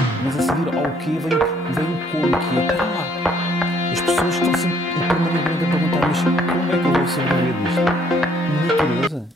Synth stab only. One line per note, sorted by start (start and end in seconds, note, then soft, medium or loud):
0.39 0.48 C4 medium
0.39 0.49 F4 medium
0.39 0.49 C5 medium
0.39 0.49 F5 medium
0.72 0.84 C4 medium
0.72 0.84 F4 medium
0.72 0.84 C5 medium
0.72 0.84 F5 medium
2.23 2.33 C4 medium
2.23 2.33 F4 medium
2.23 2.33 C5 medium
2.23 2.33 A#5 medium
2.57 2.69 C4 medium
2.57 2.69 F4 medium
2.57 2.69 C5 medium
2.57 2.69 F5 medium
4.08 4.18 C4 medium
4.08 4.18 F4 medium
4.08 4.18 C5 medium
4.08 4.18 F5 medium
4.41 4.53 C4 medium
4.41 4.53 F4 medium
4.41 4.53 C5 medium
4.41 4.53 F5 medium
5.92 6.02 C4 medium
5.92 6.02 F4 medium
5.92 6.02 C5 medium
5.92 6.02 A#5 medium
6.26 6.38 C4 medium
6.26 6.38 F4 medium
6.26 6.38 C5 medium
6.26 6.38 F5 medium
6.72 6.83 C4 medium
6.72 6.83 F4 medium
6.72 6.83 C5 medium
6.72 6.83 F5 medium
6.85 7.02 C4 medium
6.85 7.02 F4 medium
6.85 7.02 C5 medium
6.85 7.02 F5 medium
7.31 7.41 C4 medium
7.31 7.41 F4 medium
7.31 7.41 C5 medium
7.31 7.41 F5 medium
7.77 7.87 C4 medium
7.77 7.87 F4 medium
7.77 7.87 C5 medium
7.77 7.87 F5 medium
8.11 8.22 C4 medium
8.11 8.22 F4 medium
8.11 8.22 C5 medium
8.11 8.22 F5 medium